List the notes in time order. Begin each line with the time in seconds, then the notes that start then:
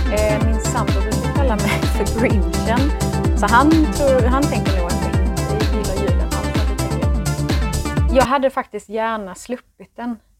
Already playing: C3 G3 E4 G4 C5 G5
0.06 C4 A4 C5, mid tom, shaker
0.17 D1, open hi-hat, shaker
0.29 D2 C4 D4 C5, shaker
0.41 C4 D4 C5, kick, shaker
0.53 A4 A5, shaker
0.65 D2 C3 G3 C4 E4 C5, open hi-hat, shaker
0.76 D2 C4 C5, shaker
0.88 C4 C5 E5, kick, snare, shaker
1.00 A4, shaker
1.12 D2 C3 G3 C4 E4 C5, open hi-hat, mid tom, shaker
1.24 D2 C4 A4 C5, shaker
1.35 C3 G3 E4 A#4 E5, kick, shaker
1.47 G3 G4, mid tom, shaker
1.59 D2 G3 E4 G4, open hi-hat, shaker
1.71 D2 E4 E5, shaker
1.83 G3 G4 E5, kick, snare, shaker
1.95 G3 G4 A4, mid tom, shaker
2.06 D1, open hi-hat, shaker
2.18 D2 G3 G4 A4, shaker
2.30 G4 A#4, kick, shaker
2.42 E4 E5, shaker
2.54 D2 C3 G3 E4 G4, open hi-hat, shaker
2.66 D2 G3 G4, shaker
2.77 G3 G4 A4, kick, snare, shaker
2.89 A4, shaker
3.01 D2 C3 G3 E4 G4, open hi-hat, shaker
3.13 D2 G3 G4 A4, shaker
3.24 C3 G3 D4 E4 E5, kick, shaker
3.36 G3 G4, mid tom, shaker
3.48 D2 G3 E4 G4, open hi-hat, shaker
3.60 D2 E4 E5, shaker
3.72 G3 C4 G4, kick, snare, shaker
3.84 G3 G4 A4, mid tom, shaker
3.95 D1, open hi-hat, shaker
4.07 D2 G3 D4 G4, shaker
4.19 D4 G4, kick, shaker
4.31 E4 E5, shaker
4.43 D2 C3 G3 E4 G4, open hi-hat, shaker
4.55 D2 G3 G4, shaker
4.66 G3 G4 E5, kick, snare, shaker
4.78 A4, shaker
4.90 D2 C3 G3 E4 G4, open hi-hat, mid tom, shaker
5.02 D2 G3 G4 A4, shaker
5.13 C3 G3 E4 G4 A#4 G5, kick, shaker
5.25 C4 C5, mid tom, shaker
5.37 D2 C4 E4 C5, open hi-hat, shaker
5.49 D2 G4 G5, shaker
5.61 C4 C5 E5, kick, snare, shaker
5.73 C4 A4 C5, mid tom, shaker
5.84 D1, open hi-hat, shaker
5.96 D2 C4 A4 C5, shaker
6.08 A#4 C5, kick, shaker
6.20 E4 E5, shaker
6.32 D2 C4 D4 C5, open hi-hat, shaker
6.43 D2 C4 D4 C5, shaker
6.55 C4 A4 C5, kick, snare, shaker
6.67 C4, shaker
6.79 C2 C3 G3 C4 E4 C5, open hi-hat, shaker
6.91 D2 A3 C4 C5, shaker
7.02 D3 A3 D4 F4 A4 D5 A5, kick, shaker
7.14 D3 D4, mid tom, shaker
7.26 D2 D3 D4 F4, open hi-hat, shaker
7.38 D2 D4 D5, shaker
7.50 D3 C4 D4, kick, snare, shaker
7.62 D3 D4 A4, mid tom, shaker
7.73 D1, open hi-hat, shaker
7.85 D2 D3 D4, shaker
7.97 D3 D4, kick, shaker
8.09 E4 E5, shaker
8.20 D2 D3 A3 D4 F4, open hi-hat, shaker